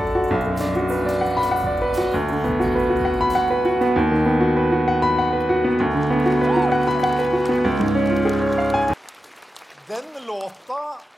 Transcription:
Already playing: F#2 F#3 D4 F#4 D5 F#5 A5
0.00 A4
0.15 F#4
0.31 B1
0.46 F#2
0.60 D4
0.76 F#4
0.90 B4
1.06 D5
1.21 F#5
1.37 B5
1.51 F#5
1.67 D5
1.82 B4
1.98 F#4
2.14 D2
2.30 D3
2.44 B3
2.60 F#4
2.75 B4
2.90 F#4
3.05 F#5
3.21 B5
3.35 F#5
3.50 B4
3.65 F#4
3.81 B3
3.96 D#2
4.11 D#3
4.26 B3
4.41 F#4
4.57 B4
4.72 F#4
4.88 F#5
5.02 B5
5.18 F#5
5.33 B4
5.49 F#4
5.64 B3
5.80 D2
5.95 D3
6.10 B3
6.26 F#4
6.41 B4
6.57 F#4
6.72 F#5
6.87 B5
7.03 F#5
7.19 B4
7.33 F#4
7.49 B3
7.65 C#2
7.80 G#2
7.95 C#4
8.10 F4
8.25 G#4
8.42 C#5
8.58 F5
8.74 G#5
8.89 D#2

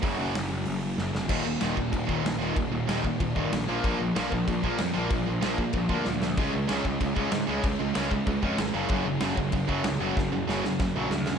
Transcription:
0.03 F#1 F#2 C#3 F#3, kick, open hi-hat
0.18 F#1 F#2 C#3 F#3
0.35 F#1, snare, open hi-hat
0.52 F#1
0.66 F#1, open hi-hat
0.98 F#1, snare
1.13 F1, snare
1.28 D#1 D#2 A#2 D#3, kick, crash
1.45 D#1 D#2 A#2
1.60 D#1 D#2 A#2 D#3, snare, crash
1.77 D#1 D#2 A#2, kick
1.92 D#1 D#2 A#2 D#3, kick, crash
2.08 D#1 D#2 A#2 D#3, kick
2.23 A#1 D#2 A#2, snare, crash
2.39 D#1 D#2 A#2 D#3
2.56 D#1 D#2 A#2 D#3, kick, crash
2.71 D#1 D#2 A#2
2.88 D#1 D#2 A#2 D#3, snare, crash
3.03 D#2 A#2, kick
3.20 D#1 D#2 A#2 D#3, kick, crash
3.34 G1 D#2 A#2 D#3, kick
3.51 A#1 D#2 A#2, snare, crash
3.67 A#1 A#2 F3 A#3
3.84 A#1 A#2 F3 A#3, kick, crash
4.00 A#1 A#2 F3
4.16 A#1 A#2 F3 A#3, snare, crash
4.30 A#1 A#2 F3 A#3, kick
4.48 A#1 A#2 F3, kick, crash
4.64 A#1 A#2 F3 A#3, kick
4.78 F2 A#2 F3, snare, crash
4.96 A#1 A#2 F3 A#3
5.10 A#1 A#2 F3, kick, crash
5.28 A#1 A#2 F3
5.42 A#1 A#2 F3 A#3, snare, crash
5.56 A#2 F3 A#3, kick
5.73 A#1 A#2 F3, kick, crash
5.89 D2 A#2 F3 A#3, kick
6.05 D2 A#2 F3, snare
6.21 A#2 F3, snare
6.37 C#2 C#3 G#3 C#4, kick, crash
6.53 C#2 C#3 G#3
6.69 C#2 C#3 G#3 C#4, snare, crash
6.85 C#2 C#3 G#3, kick
7.01 C#2 C#3 G#3 C#4, kick, crash
7.16 C#2 C#3 G#3 C#4, kick
7.32 G#2 C#3 G#3, snare, crash
7.48 C#2 C#3 G#3 C#4
7.64 C#2 C#3 G#3 C#4, kick, crash
7.81 C#2 C#3 G#3
7.95 C#2 C#3 G#3 C#4, snare, crash
8.11 C#3 G#3, kick
8.27 C#2 C#3 G#3 C#4, kick, crash
8.43 F2 C#3 G#3 C#4, kick
8.58 G#1 C#3 G#3, snare, crash
8.75 F#1 F#2 C#3 F#3
8.89 F#1 F#2 C#3 F#3, kick, crash
9.06 F#1 F#2 C#3
9.20 F#1 F#2 C#3 F#3, snare, crash
9.36 F#1 F#2 C#3 F#3, kick
9.52 F#1 F#2 C#3, kick, crash
9.68 F#1 F#2 C#3 F#3, kick
9.84 C#2 F#2 C#3, snare, crash
9.99 F#1 F#2 C#3 F#3
10.16 F#1 F#2 C#3, kick, snare
10.31 F#1 F#2 C#3
10.47 F#1 F#2 C#3 F#3, snare
10.64 F#2 C#3 F#3, snare
10.79 F#1 F#2 C#3, kick, snare
10.96 A#1 F#2 C#3 F#3
11.10 D2 F#2 C#3, snare
11.26 F#2 C#3, snare

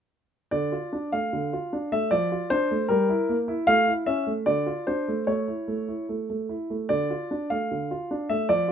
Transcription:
0.51 D3 D5
0.72 F4
0.93 D4
1.12 A3 F5
1.33 D3
1.53 F4
1.73 D4
1.92 A3 E5
2.11 F3 D5
2.32 F4
2.50 D4 C5
2.71 A3
2.89 G3 A#4
3.09 E4
3.29 A#3
3.48 E4
3.67 A3 F5
3.87 E4
4.06 C#4 E5
4.27 A3
4.46 D3 D5
4.66 F4
4.87 D4 C5
5.08 A3
5.27 A3 C#5
5.48 E4
5.68 A3
5.88 E4
6.09 A3
6.30 A3
6.49 E4
6.70 A3
6.89 D3 D5
7.10 F4
7.31 D4
7.50 A3 F5
7.71 D3
7.91 F4
8.11 D4
8.29 A3 E5
8.49 F3 D5
8.68 F4

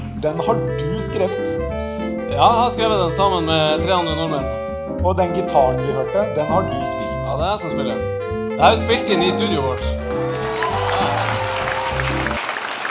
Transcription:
Already playing: F1 D4 F4
0.16 B1
0.27 F4 G#4
0.35 G4 B4
0.46 C2 G3 B3 D4 E4
0.67 E4 A4
0.96 E4 G4
1.07 G1 E4 A4
1.27 G4 B4
1.37 G3 B3 D4 E4
1.47 C2
1.58 C#2 C5 E5
1.68 D2 A4 D5
1.98 F3 A3 C4 E4 A4
2.02 C5
2.17 G4 B4, muted upright bass stroke
2.28 G1
2.45 F3 A3 B3 F4
2.76 C2 E3 G3 B3 E4 G4 B4
2.88 C2
3.07 E4 A4
3.18 E2
3.38 E4 G4
3.48 G2
3.66 G3 B3 D4 E4 G4, muted upright bass stroke
3.70 B4
3.78 F2 G4 C5
3.97 B4 D5
4.08 E2
4.25 G3 B3 D4 F#4 C#5, muted upright bass stroke
4.29 E5
4.38 D2 G4 C#5
4.68 D#2
4.86 G3 C4 C#4 D#4
4.98 F2
5.18 A4 C5
5.28 D2 G3 C4 E4 F4
5.47 G4 B4
5.59 C2
5.78 F4 A4
5.89 B1
6.04 G4 A4 B4
6.10 C5
6.18 A1 A4 D5
6.37 C5 E5, muted upright bass stroke
6.48 G1 A#3 C#4 E4 G4
6.68 C#5 F5
6.79 A#1 C5 E5
7.09 C2
7.39 E2
7.59 A4 C5
7.69 F2 A3 C4 E4 G4
7.88 G4 B4, muted upright bass stroke
8.00 G2
8.20 F4 A4
8.30 A2
8.50 A4 C5
8.59 F2 A3 C4 E4 A4 D5
8.79 G#4 C5
8.90 A#2 G3 B3 C#4 E4
9.07 G#3 C4 D4 F4
9.11 A#4
9.20 G#2
9.37 G#3 C4 D4 F4 G#4
9.50 F2
9.70 G#4 C5
9.81 D2 A#4 D5
9.99 G4 B4
10.09 C2 G3 B3 D4 E4
10.30 E4 A4
10.41 B1
10.60 E4 G4
10.70 G1 G4 B4
11.00 A1 G3 B3 D4 G4 B4
11.04 D5
11.20 G4 C5
11.30 G1
11.61 B1
11.91 C2
12.08 G3 B3 D4 E4
12.21 D2 B4 D5

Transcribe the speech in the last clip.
den har du skrevet. Ja, jeg har skrevet den sammen med tre andre nordmenn. Og den gitaren vi hørte, den har du spilt. Ja, det er jeg som spiller. Det er jo spilt inn i studioet vårt.